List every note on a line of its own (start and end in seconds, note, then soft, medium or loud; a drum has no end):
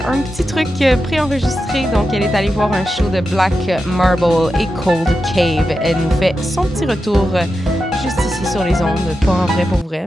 0.00 0.30 B1 medium
0.00 0.07 A5 medium
0.00 cross-stick medium
0.09 0.36 B3 medium
0.09 0.14 A5 medium
0.13 0.37 D4 medium
0.13 0.37 F#4 medium
0.13 0.21 A5 medium
0.13 closed hi-hat medium
0.13 cowbell medium
0.26 closed hi-hat medium
0.38 0.63 G#2 medium
0.38 kick medium
0.38 closed hi-hat medium
0.38 cowbell medium
0.52 0.76 B3 medium
0.52 0.76 D4 medium
0.52 0.76 F#4 medium
0.65 0.89 F#2 medium
0.65 cross-stick medium
0.65 closed hi-hat medium
0.78 closed hi-hat medium
0.91 1.55 F#1 medium
0.91 1.23 A3 medium
0.91 1.23 C#4 medium
0.91 1.23 F#4 medium
0.91 kick loud
0.91 closed hi-hat medium
0.91 cowbell medium
1.17 closed hi-hat medium
1.31 closed hi-hat medium
1.41 1.66 A3 medium
1.41 1.66 C#4 medium
1.41 1.67 F#4 medium
1.41 1.58 F#5 medium
1.41 kick medium
1.41 closed hi-hat medium
1.41 cowbell medium
1.57 1.70 G#5 medium
1.69 1.91 C#2 medium
1.69 1.82 F#5 medium
1.69 cross-stick medium
1.69 closed hi-hat medium
1.81 1.93 A3 medium
1.81 1.95 C#4 medium
1.81 1.95 E4 medium
1.81 2.10 E5 medium
1.81 closed hi-hat medium
1.94 2.81 D2 medium
1.94 2.16 A3 medium
1.94 2.16 D4 medium
1.94 2.16 F#4 medium
1.94 kick loud
1.94 closed hi-hat medium
1.94 cowbell medium
2.09 2.22 F#5 medium
2.19 2.44 A3 medium
2.19 2.44 D4 medium
2.19 2.44 F#4 medium
2.19 2.58 E5 medium
2.19 closed hi-hat medium
2.19 cowbell medium
2.34 closed hi-hat medium
2.46 kick medium
2.46 closed hi-hat medium
2.46 cowbell medium
2.58 2.83 A3 medium
2.58 2.83 D4 medium
2.58 2.83 F#4 medium
2.58 2.65 G#5 medium
2.72 2.87 A5 loud
2.72 cross-stick medium
2.72 closed hi-hat medium
2.86 3.35 F#5 medium
2.86 closed hi-hat medium
2.97 3.63 F#2 loud
2.97 3.30 A3 medium
2.97 3.30 C#4 medium
2.97 3.30 F#4 medium
2.97 kick loud
2.97 closed hi-hat medium
2.97 cowbell medium
3.26 cross-stick medium
3.26 closed hi-hat medium
3.40 closed hi-hat medium
3.51 3.74 A3 loud
3.51 3.75 C#4 medium
3.51 3.75 F#4 loud
3.51 kick medium
3.51 closed hi-hat medium
3.51 cowbell medium
3.78 3.99 C#2 medium
3.78 cross-stick medium
3.78 closed hi-hat medium
3.89 4.02 A3 medium
3.89 4.03 C#4 medium
3.89 4.01 F#4 medium
3.89 closed hi-hat medium
4.02 4.89 B1 medium
4.02 4.24 B3 medium
4.02 4.24 D4 medium
4.02 4.24 F#4 loud
4.02 kick loud
4.02 closed hi-hat medium
4.02 cowbell medium
4.18 cross-stick medium
4.29 4.53 B3 medium
4.29 4.53 D4 medium
4.29 4.53 E4 medium
4.29 closed hi-hat medium
4.29 cowbell medium
4.44 closed hi-hat medium
4.54 4.90 G#5 loud
4.54 kick medium
4.54 closed hi-hat medium
4.54 cowbell medium
4.68 4.92 B3 medium
4.68 4.92 D4 medium
4.68 4.92 F#4 medium
4.82 cross-stick medium
4.82 closed hi-hat medium
4.89 5.07 A5 loud
4.95 closed hi-hat medium
5.06 5.71 F#1 loud
5.06 5.38 A3 medium
5.06 5.38 C#4 medium
5.06 5.38 F#4 medium
5.06 5.24 F#5 loud
5.06 kick loud
5.06 closed hi-hat medium
5.06 cowbell medium
5.24 5.42 G#5 loud
5.34 closed hi-hat medium
5.41 5.56 F#5 medium
5.47 closed hi-hat medium
5.57 5.82 A3 medium
5.57 5.82 C#4 medium
5.57 5.83 F#4 medium
5.57 5.74 F#5 medium
5.57 kick medium
5.57 closed hi-hat medium
5.57 cowbell medium
5.77 5.84 E5 medium
5.85 6.07 C#2 medium
5.85 cross-stick medium
5.85 closed hi-hat medium
5.94 6.08 A3 medium
5.94 6.10 C#4 medium
5.94 6.09 F#4 medium
5.94 7.20 F#5 medium
5.98 closed hi-hat medium
6.09 6.96 D2 medium
6.09 6.31 A3 medium
6.09 6.31 D4 medium
6.09 6.31 F#4 medium
6.09 kick loud
6.09 closed hi-hat medium
6.09 cowbell medium
6.36 6.60 A3 medium
6.36 6.60 D4 medium
6.36 6.60 E4 medium
6.36 closed hi-hat medium
6.36 cowbell medium
6.50 closed hi-hat medium
6.62 kick medium
6.62 closed hi-hat medium
6.62 cowbell medium
6.75 6.99 A3 medium
6.75 6.99 D4 medium
6.75 6.99 G#4 loud
6.89 cross-stick medium
6.89 closed hi-hat medium
7.03 closed hi-hat medium
7.13 7.79 F#2 loud
7.13 7.45 A3 medium
7.13 7.45 C#4 medium
7.13 7.46 F#4 loud
7.13 kick loud
7.13 closed hi-hat medium
7.13 cowbell loud
7.41 cross-stick medium
7.41 closed hi-hat medium
7.54 closed hi-hat medium
7.66 7.90 A3 medium
7.66 7.90 C#4 medium
7.66 7.90 E4 medium
7.66 7.80 E5 medium
7.66 kick medium
7.66 closed hi-hat medium
7.66 cowbell medium
7.81 7.93 F#5 medium
7.92 8.14 C#2 medium
7.92 8.05 G#5 loud
7.92 cross-stick medium
7.92 closed hi-hat medium
8.04 8.18 A3 medium
8.04 8.18 C#4 medium
8.04 8.18 A4 medium
8.04 8.19 A5 medium
8.04 closed hi-hat medium
8.17 8.61 B1 medium
8.17 8.39 B3 medium
8.17 8.39 D4 medium
8.17 8.39 F#4 medium
8.17 8.25 B5 loud
8.17 kick loud
8.17 closed hi-hat medium
8.17 cowbell loud
8.32 8.45 A5 medium
8.32 cross-stick medium
8.43 8.67 B3 medium
8.43 8.67 D4 medium
8.43 8.67 F#4 medium
8.43 8.58 G#5 medium
8.43 closed hi-hat medium
8.43 cowbell medium
8.58 8.72 F#5 medium
8.58 closed hi-hat medium
8.69 9.13 C#2 loud
8.69 8.80 G#3 medium
8.69 8.81 C#4 medium
8.69 8.81 F4 medium
8.69 8.85 F5 loud
8.69 kick medium
8.69 closed hi-hat medium
8.69 cowbell medium
8.83 9.07 G#3 medium
8.83 9.07 C#4 medium
8.83 9.07 G#4 medium
8.83 9.21 G#5 medium
8.96 cross-stick medium
8.96 closed hi-hat medium
9.10 closed hi-hat medium
9.22 9.81 F#2 loud
9.22 9.38 G#3 medium
9.22 9.38 B3 medium
9.22 9.38 E4 medium
9.22 kick loud
9.22 crash loud
9.48 9.79 G#3 medium
9.48 9.79 B3 medium
9.48 9.80 E4 medium
9.48 9.81 G#5 medium
9.48 9.81 B5 loud
9.48 cross-stick loud
9.48 closed hi-hat medium
9.62 closed hi-hat medium
9.74 kick medium
9.74 closed hi-hat medium